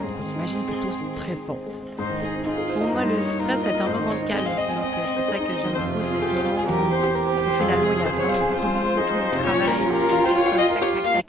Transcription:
0.02 0.99 G#2 soft
0.02 1.74 C4 medium
0.02 1.78 C4 medium
0.02 1.74 G#4 medium
0.19 0.46 G#3 soft
0.36 0.62 D#4 soft
0.53 0.79 C4 soft
0.68 0.95 G#3 soft
0.85 1.11 C4 soft
1.01 1.27 D#3 soft
1.17 1.43 G#3 soft
1.34 1.60 D#4 soft
1.50 1.76 C4 soft
1.66 1.92 G#3 soft
1.83 1.99 C4 soft
1.98 2.90 G#2 medium
1.98 2.42 D#4 medium
1.98 3.83 D#4 medium
1.98 2.20 C5 medium
2.11 2.29 D#3 soft
2.22 2.41 G#3 soft
2.22 2.45 G#4 medium
2.34 2.53 C4 soft
2.45 2.65 D#4 medium
2.45 2.92 F4 medium
2.45 2.81 G#4 medium
2.58 2.77 G#4 medium
2.70 2.88 C5 medium
2.81 2.96 A#4 medium
2.81 2.93 D#5 medium
2.92 3.84 G2 medium
2.92 3.39 D#4 medium
2.92 3.19 C5 medium
3.03 3.23 G3 soft
3.16 3.35 A#3 soft
3.16 3.41 C#5 medium
3.27 3.47 D#4 medium
3.39 3.58 A#3 soft
3.39 3.89 F4 medium
3.39 3.65 A#4 medium
3.51 3.70 A#4 medium
3.63 3.82 D#5 soft
3.63 3.87 D#5 medium
3.75 3.87 A#4 medium
3.86 5.71 G#2 medium
3.86 7.56 C4 medium
3.86 4.36 D#4 medium
3.86 4.10 C5 medium
3.99 4.18 D#3 soft
4.10 4.30 C4 soft
4.10 4.18 C#5 medium
4.22 4.41 D#4 soft
4.34 5.30 C4 medium
4.34 4.53 G#4 medium
4.34 4.47 D#5 medium
4.46 4.65 C5 medium
4.46 4.59 F5 medium
4.57 4.79 D#5 medium
4.57 4.77 D#5 medium
4.69 4.88 G#5 medium
4.80 5.73 D#5 loud
4.80 5.00 D#5 medium
4.93 5.12 G#5 medium
5.05 5.24 D#5 medium
5.17 5.35 C5 medium
5.28 5.74 D#4 medium
5.28 5.47 G#4 medium
5.40 5.59 D#4 medium
5.53 5.71 C4 medium
5.64 5.76 D#3 medium
5.74 6.66 F2 medium
5.74 6.66 F4 medium
5.74 5.82 C5 loud
5.87 6.06 C3 soft
5.98 6.18 C4 soft
5.98 6.23 G#4 medium
6.11 6.29 F4 medium
6.22 6.56 G4 medium
6.22 6.40 G#4 medium
6.33 6.52 C5 medium
6.45 6.64 F5 medium
6.57 6.67 G#4 medium
6.57 6.69 G#5 medium
6.67 7.57 E2 medium
6.67 7.13 G4 medium
6.67 6.91 A#4 loud
6.80 6.98 E3 medium
6.91 7.10 C4 medium
6.91 7.16 C5 medium
7.03 7.21 G4 medium
7.14 7.33 C4 medium
7.14 7.61 G4 medium
7.14 7.37 A#4 medium
7.26 7.44 C5 medium
7.37 7.62 C5 medium
7.37 7.56 G5 medium
7.48 7.60 C5 medium
7.59 9.40 F2 medium
7.59 9.40 C4 medium
7.59 7.85 F4 loud
7.59 8.06 G#4 medium
7.71 7.90 C3 medium
7.83 8.02 C4 medium
7.83 8.05 G#4 loud
7.94 8.13 F4 medium
8.05 8.24 G#4 medium
8.05 8.53 G#4 medium
8.05 8.10 C5 medium
8.17 8.36 C5 medium
8.17 8.31 C#5 medium
8.29 8.52 C5 medium
8.29 8.47 F5 medium
8.41 8.59 G#5 medium
8.51 8.99 F4 medium
8.51 9.45 C5 loud
8.51 8.70 F5 medium
8.63 8.81 G#5 medium
8.75 8.93 F5 medium
8.86 9.05 C5 medium
8.97 9.43 D#4 medium
8.97 9.16 G#4 medium
9.09 9.28 F4 medium
9.20 9.39 C4 medium
9.32 9.44 C3 medium
9.43 11.21 A#2 medium
9.43 10.33 C#4 medium
9.43 11.21 F4 medium
9.43 9.69 C#5 loud
9.55 9.74 F3 medium
9.67 9.85 A#3 medium
9.67 9.90 A#4 loud
9.79 9.97 F4 medium
9.90 10.08 G4 medium
9.90 10.27 A#4 loud
10.02 10.19 A#4 medium
10.13 10.30 F5 medium
10.24 10.37 C5 medium
10.24 10.42 G5 medium
10.35 11.21 F4 medium
10.35 10.58 C#5 loud
10.35 10.54 F5 medium
10.46 10.65 G5 medium
10.58 10.66 D#5 loud
10.58 10.77 F5 medium
10.70 10.88 A#4 medium
10.82 11.00 G4 medium
10.82 10.90 C#5 loud
10.93 11.12 F4 medium
11.04 11.21 A#3 medium
11.04 11.21 F5 loud
11.16 11.21 F3 medium

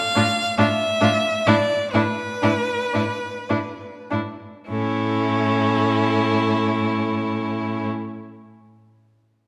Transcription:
0.00 0.59 F5 loud
0.15 0.24 A2 loud
0.15 0.23 D4 medium
0.15 0.25 F4 medium
0.58 0.66 A2 loud
0.58 0.66 D4 medium
0.58 0.67 F4 medium
0.58 1.48 E5 loud
1.01 1.10 A2 loud
1.01 1.09 D4 medium
1.01 1.11 F4 medium
1.47 1.55 A2 loud
1.47 1.55 D4 loud
1.47 1.55 E4 medium
1.47 1.94 D5 loud
1.93 2.02 A2 loud
1.93 2.03 D4 medium
1.93 2.02 E4 medium
1.93 4.11 B4 loud
2.42 2.51 A2 loud
2.42 2.50 D4 medium
2.42 2.51 E4 medium
2.93 3.03 A2 medium
2.93 3.01 D4 medium
2.93 3.03 E4 medium
3.50 3.58 A2 medium
3.50 3.58 D4 medium
3.50 3.58 E4 medium
4.11 4.20 A2 medium
4.11 4.19 D4 medium
4.11 4.20 E4 medium
4.69 7.86 A2 medium
4.69 7.87 C#4 medium
4.69 7.86 E4 medium
4.69 7.85 A4 loud

